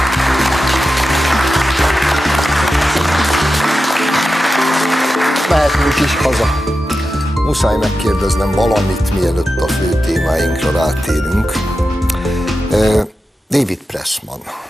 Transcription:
Already playing: C3 G3 C4 E4 G4 C6
0.04 E4
0.16 C2, kick, closed hi-hat
0.27 C4 E4 G4, closed hi-hat
0.39 C2 E4 C6, snare, closed hi-hat
0.51 F4
0.62 C2 E4, closed hi-hat
0.74 E4, closed hi-hat
0.85 C2 C4 E4 A4 C6, kick, closed hi-hat
1.09 D2 C4 E4 G4, closed hi-hat
1.21 closed hi-hat
1.32 C2 G4 E6, snare, closed hi-hat
1.44 C4 E4 G4
1.55 C2 F4, kick, open hi-hat
1.67 E4, closed hi-hat
1.78 D2 D3 A3 D4 F4 G4 A4 G6, kick, closed hi-hat
1.90 F4
2.02 D2, closed hi-hat
2.13 D4 F4 A4 F6, closed hi-hat
2.25 D2 F4, snare, closed hi-hat
2.37 G4
2.48 D2 F4 D6, closed hi-hat
2.60 F4, closed hi-hat
2.71 D2 D4 F4 A4, kick, closed hi-hat
2.95 E2 D4 F4 A4, closed hi-hat
3.07 closed hi-hat
3.18 D2 A4 D6, snare, closed hi-hat
3.30 D4 F4 A4
3.41 D2 G4, open hi-hat
3.53 F4, closed hi-hat
3.64 E3 C4 D4 E4 A4 E6
3.76 C4
3.99 C4 E4 A4
4.11 C4 D6
4.22 D4
4.34 C4
4.46 C4
4.57 C4 E4 G4 C6
4.81 C4 E4 A4
5.04 E4
5.16 C4 E4 A4
5.27 D4
5.39 C4
5.50 D2 D3 A3 D4 E4 A4 D6, kick, closed hi-hat, crash
5.74 D2 D6, kick, closed hi-hat
5.85 D4 E4 A4
5.97 D2, snare, clap, closed hi-hat
6.20 C2 D4 E4 A4 C6, kick, closed hi-hat
6.43 D2 D6, kick, closed hi-hat
6.67 D2 D4 E4 A4 D6, closed hi-hat
6.90 D2 E6, snare, clap, closed hi-hat
7.13 D2, closed hi-hat
7.36 G1 G3 D4 G4 A#4 C6, kick, closed hi-hat
7.60 G1 A#5, kick, closed hi-hat
7.71 D4 G4 A#4
7.83 G1, snare, clap, closed hi-hat
8.06 F1 D4 G4 A#4 D6, kick, closed hi-hat
8.30 G1 D6, kick, closed hi-hat
8.53 G1 D4 G4 A#4, closed hi-hat
8.76 G1, snare, clap, closed hi-hat
8.99 G1, kick, closed hi-hat
9.23 C2 C3 G3 E4 G4 C5, kick, closed hi-hat
9.46 C2 G6, kick, closed hi-hat
9.57 E4 G4 C5
9.69 C2, snare, clap, closed hi-hat
9.92 A#1 E4 G4 C5, kick, closed hi-hat
10.16 C2 A6, kick, closed hi-hat
10.39 C2 E4 G4 C5 G6, closed hi-hat
10.62 C2, snare, clap, closed hi-hat
10.85 C2, closed hi-hat
11.08 F1 F3 C4 F4 A4 C5 F6, kick, closed hi-hat
11.32 F1, kick, closed hi-hat
11.43 F4 A4 C5
11.55 F1 C6, snare, clap, closed hi-hat
11.78 E1 F4 A4 C5, kick, closed hi-hat
12.02 F1, kick, closed hi-hat
12.25 F1 F4 A4 C5, closed hi-hat
12.48 F1, snare, clap, closed hi-hat
12.71 F1, open hi-hat
12.95 D2 D3 A3 E4 A4 D5, kick, closed hi-hat

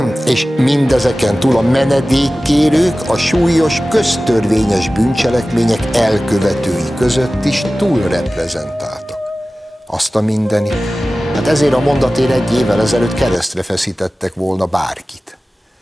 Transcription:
Already playing: D#3 G3 A#3 D#4 G4 C5
0.27 D#3 G3 A#3 D#4 A#4
0.57 D#3 A#3 D#4
0.87 F1 F2 C3 F3 A#3 C4 F4 C5, kick, open hi-hat
1.20 F1 F3
1.50 F1 C4, snare, open hi-hat
1.79 A#1 F3 A#3 C4 F4
2.12 F1 F4 F5, kick, open hi-hat
2.43 C2 C4, kick
2.72 F1 F3 A#3 C4 F4 D#5, snare, open hi-hat
3.04 F1 F2 C3 F3 A#3
3.31 F1 F2 C3 F3 A#3, kick, open hi-hat
3.37 F3 C4 F4 F5
3.52 snare
3.65 F1 F3
3.95 F1 C4, snare, open hi-hat
4.25 A#1 F3 A#3 C4 F4
4.57 F1 F4 G5, kick, open hi-hat
4.87 C2 C4, kick
5.17 F1 F3 A#3 C4 F4 F5, snare, open hi-hat
5.48 A#1 F2 C3 F3 A#3
5.78 C2 C3 D#3 G3 C4 G4, kick, open hi-hat
5.82 C5
6.10 C2 G3
6.41 C2 C4, snare, open hi-hat
6.71 D#2 C3 D#3 G3 C4 G4
7.03 C2 D#4 D#5, kick, open hi-hat
7.33 G2 C4, kick
7.49 D5
7.63 C2 C3 D#3 G3 C4 G4, snare, open hi-hat
7.94 C2 C3 G3 C4 C5
8.26 D#5, kick, crash
10.45 C5
10.70 A#1 A#2 D3 F3 A#3 D4 F4 F5 A5 D6, kick, crash
10.75 A#4
10.87 F3 A#3 D4
11.02 F1 D3 F3 A#3 D4 F4, kick
11.19 A#3 D4 F4
11.33 A#1 A#2 D3 F3 A#3 D4 F4 D5, snare, open hi-hat
11.64 A#1 D3 F3 A#3 D4 F4, muted overdriven electric guitar stroke
11.78 F3 A#3 D4 F4
11.83 A#3 D4
11.96 A#1 D4 C5, kick, open hi-hat
12.09 F3 A#3 D4 F4
12.25 A#1 D3 F3 A#3 D4
12.41 A#3 D4 F4
12.56 A#1 A#2 D3 F3 A#3 D4 F4, snare, open hi-hat
12.71 F3 A#3 D4
12.86 A#1 D3 F3 A#3 D4 F4
13.01 F3 A#3 D4 F4
13.17 A#1 A#2 D3 F3 A#3 D4 F4 A#4, kick, open hi-hat
13.33 D4

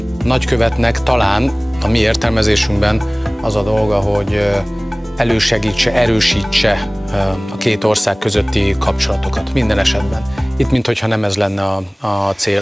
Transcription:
Already playing: C2 F3 A3 C4 E4 A4
0.08 open hi-hat, cabasa
0.15 open hi-hat, cabasa
0.20 C2 C3, kick, open hi-hat, cabasa
0.27 open hi-hat, cabasa
0.34 open hi-hat, cabasa, low woodblock
0.46 B3, cabasa
0.59 open hi-hat, cabasa
0.72 E3, cabasa, low woodblock
0.84 open hi-hat, cabasa
0.97 E4, cabasa
1.10 open hi-hat, cabasa, low woodblock
1.22 C3, kick, snare, cabasa
1.35 open hi-hat, cabasa
1.48 B3, cabasa, low woodblock
1.60 open hi-hat, cabasa
1.73 E3, cabasa
1.86 cabasa, low woodblock
1.98 kick, cabasa
2.04 B4
2.11 open hi-hat, cabasa
2.24 C2 C3, kick, cabasa, low woodblock
2.37 open hi-hat, cabasa
2.50 B3, cabasa
2.62 open hi-hat, cabasa, low woodblock
2.75 E3, cabasa
2.88 open hi-hat, cabasa
3.00 E4, cabasa, low woodblock
3.13 open hi-hat, cabasa
3.26 C3, kick, snare, cabasa
3.38 G1, open hi-hat, cabasa, low woodblock
3.51 B3, cabasa
3.58 open hi-hat
3.64 cabasa
3.77 E3, cabasa, low woodblock
3.90 open hi-hat, cabasa
4.02 kick, cabasa
4.15 open hi-hat, cabasa, low woodblock
4.27 F1 F3, kick, cabasa
4.41 open hi-hat, cabasa
4.53 E4, cabasa, low woodblock
4.66 open hi-hat, cabasa
4.79 C4, cabasa
4.92 open hi-hat, cabasa, low woodblock
5.04 A4, cabasa
5.17 A4, open hi-hat, cabasa
5.29 F3, kick, snare, cabasa, low woodblock
5.43 open hi-hat, cabasa
5.55 E4, cabasa
5.68 open hi-hat, cabasa, low woodblock
5.81 C4, cabasa
6.06 kick, cabasa, low woodblock
6.18 open hi-hat, cabasa
6.31 G1 G3, kick, cabasa
6.44 cabasa, low woodblock
6.57 D4, cabasa
6.69 open hi-hat, cabasa
6.82 B3, cabasa, low woodblock
6.95 open hi-hat, cabasa
7.08 A4, cabasa
7.20 open hi-hat, cabasa, low woodblock
7.34 G3
7.58 D4
7.84 B3, cross-stick
7.97 cross-stick
8.22 cross-stick
8.34 C2 C3, kick, cabasa
8.48 open hi-hat, cabasa, low woodblock
8.60 E4, cabasa
8.73 open hi-hat, cabasa
8.86 G3, cabasa, low woodblock
8.99 open hi-hat, cabasa
9.11 C4 G4, cabasa
9.24 open hi-hat, cabasa, low woodblock
9.36 C3, kick, snare, cabasa
9.49 open hi-hat, cabasa
9.62 E4, cabasa, low woodblock
9.75 open hi-hat, cabasa
9.87 G3, cabasa
10.00 open hi-hat, cabasa, low woodblock
10.12 G4, kick, cabasa
10.17 E5
10.25 open hi-hat, cabasa
10.38 C2 C3, kick, cabasa, low woodblock
10.51 open hi-hat, cabasa
10.57 open hi-hat
10.64 E4, open hi-hat, cabasa
10.70 open hi-hat

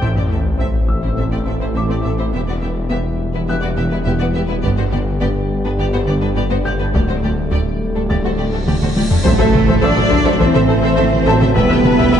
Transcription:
0.01 A1 A2 E3 A3 C4 E4 A4 E5, taiko, sub drop
0.16 A2 C4 G4 D5
0.31 A1 A2 C4 A4 E5
0.60 A1 A2 C4 A4 E5
0.88 E5 E6, taiko
1.02 A2 C4 E4 C5
1.17 A1 A2 C4 A4 E5
1.32 A2 C4 G4 D5
1.45 A1 A2 C4 A4 E5
1.60 A2 C4 E4 C5
1.74 A1 A2 C4 A4 E5 D6
1.89 A2 C4 G4 D5
2.03 A1 A2 C4 A4 E5
2.18 A2 C4 E4 C5
2.33 E1 E2 G3 B3 G4 E5
2.48 E2 B3 F#4 D5
2.61 E1 E2 B3 G4 E5
2.89 E1 E2 B3 G4 E5
3.33 E2 B3 E4 B4
3.48 E1 E2 B3 G4 E5 F#6
3.61 E2 B3 F#4 D5
3.76 E1 E2 B3 G4 E5
3.90 E2 B3 E4 B4
4.03 E1 E2 B3 G4 E5
4.18 E2 B3 F#4 D5
4.33 E1 E2 B3 G4 E5
4.46 E2 B3 E4 B4
4.61 G1 G2 D3 B3 G4 D5, taiko
4.76 G2 B3 F#4 C5
4.91 G1 G2 B3 G4 D5
5.21 G1 G2 B3 G4 D5
5.64 G2 B3 D4 B4
5.78 G1 G2 B3 G4 D5
5.92 G2 B3 F#4 C5
6.07 G1 G2 B3 G4 D5
6.21 G2 B3 D4 B4
6.35 G1 G2 B3 G4 D5
6.50 G2 B3 F#4 C5
6.64 G1 G2 B3 G4 D5 G6
6.78 G2 B3 D4 B4
6.93 D1 D2 G3 A3 G4 A4 D5, taiko, cymbal swell
7.07 D2 A3 F#4 C5
7.23 D2 A3 G4 D5
7.51 D2 A3 G4 D5
7.95 D2 A3 D4 A4
8.09 D2 A3 G4 D5 A6, taiko
8.24 D2 A3 F#4 C5
8.37 D2 A3 G4 D5
8.52 D2 A3 D4 A4
8.67 D2 A3 G4 D5, taiko mid
8.81 D2 A3 F#4 C5, taiko mid
8.95 D2 A3 G4 D5, taiko high
9.10 D2 A3 D4 A4, taiko low
9.24 A1 E3 F#3 A3 A4 C5 E5, taiko, impact
9.39 A1 A4 C5 E5
9.53 A1 E3 A4 C5, taiko mid
9.68 A1 A4 C5 E5, taiko
9.81 A1 F#3 D4 A4 C5 D5 E5 E6
9.95 A1 A4 C5, taiko mid
10.10 A1 A4 C5 E5, taiko
10.25 A1 A4 C5 E5
10.39 A1 E3 C4 A4 C5 E5, taiko
10.54 A1 A4 C5 E5, taiko mid
10.69 A1 A4 C5
10.83 A1 A4 C5 E5
10.97 A1 E3 A4 C5 E5, taiko mid
11.13 taiko mid
11.26 A1 F#3 A4 C5 E5 A5
11.40 A1 A4 C5 E5, taiko mid
11.55 E1 G3 B3 B4 E5 G5, taiko
11.70 E1 B4 E5 G5
11.84 E1 B4 E5, taiko mid
11.98 E1 B4 E5 G5, taiko
12.12 E1 E3 B4 E5 G5

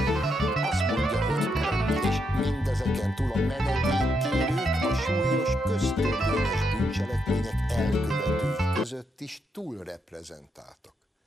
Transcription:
0.06 D2 F#3 A3 E4 A4 E5 F#5 D6
0.16 C5
0.23 D3 E5
0.31 C#5
0.40 D2 F#3 A3 E4 A4 D5
0.48 C5
0.56 D3 E5
0.64 G5
0.72 F#2 F#5
0.80 E5
0.89 A3 E4 D5
0.97 D2 C5
1.05 D5
1.14 A1 C5
1.22 B4
1.30 D3 A#4
1.38 F#3 A3 E4 A4
1.47 F#4
1.55 D2 E4
1.63 G4
1.71 A1 F#4
1.80 A3
1.87 D2 F#3 A3 D4 E4 A4
1.96 F#4
2.03 G1 G3 B3 D4 G4 A4 G5 A5 B5
2.29 G1
2.36 G3 B3 D4 A4
2.45 G1
2.61 G1
2.85 E1 G3 B3 D4 A4
3.02 G2
3.19 G1
3.35 G1 G3 B3 D4 A4
3.59 B1 A4
3.68 G4
3.76 E1 B4
3.83 G3 B3 D4 D5
3.92 G2 G5
4.00 C2 C4 E4 G4 E5 G5 C6
4.17 C3
4.25 D5
4.32 C2 C4 E4 G4 C5
4.41 E5
4.48 C3, muted clean electric guitar stroke
4.58 F#5
4.66 E2 E5
4.74 F#5
4.81 C4 E4 G4 D5
4.91 C2
4.98 C5
5.08 G2
5.24 C3
5.31 C4 E4 G4
5.48 C2
5.65 G2
5.81 C2 C4 E4 G4
5.96 G1 B3 D4 A4 A5 B5, muted nylon-string guitar stroke
6.05 C5
6.12 D5
6.21 G1 E5
6.29 B3 D4 A4 D5
6.37 G1 C5
6.45 B4
6.53 G1 A4
6.62 B4
6.79 E1 G3 B3 D4 A4
6.96 G2
7.12 G1
7.27 G1 G3 B3 D4 A4
7.53 B1
7.69 E1
7.77 G3 B3 D4 A4
7.86 C2
7.92 D2 F#3 A3 E4 A4 E5 F#5 D6
8.10 D3 C5
8.26 D2 F#3 A3 E4 A4
8.43 D3
8.59 F#2 A4
8.75 F#3 A3 E4 A4 C5

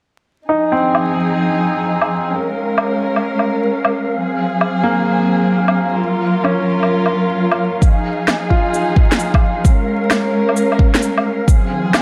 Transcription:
0.49 F3 D#4 G#4 F5
0.72 C4
0.95 low woodblock
2.02 low woodblock
2.31 G#3 C#4 A#4
2.78 low woodblock
3.16 low woodblock
3.39 low woodblock
3.85 low woodblock
4.15 F#3 C4 G#4
4.61 low woodblock
4.83 A#3
5.68 low woodblock
5.98 F4 A#4
6.44 C#4, low woodblock
6.83 low woodblock
7.06 low woodblock
7.52 low woodblock
7.81 F3 D#4 G#4, kick, shaker
8.28 snare, low woodblock, shaker
8.50 F4, kick
8.74 shaker
8.96 kick
9.12 snare, shaker
9.19 shaker
9.34 kick, low woodblock
9.64 G#3 C#4 A#4, kick, shaker
10.11 snare, low woodblock, shaker
10.49 low woodblock
10.57 shaker
10.72 low woodblock
10.79 kick
10.95 snare, shaker
11.03 shaker
11.18 low woodblock
11.48 F#3 C4 G#4, kick, riser, shaker
11.94 snare, low woodblock, shaker

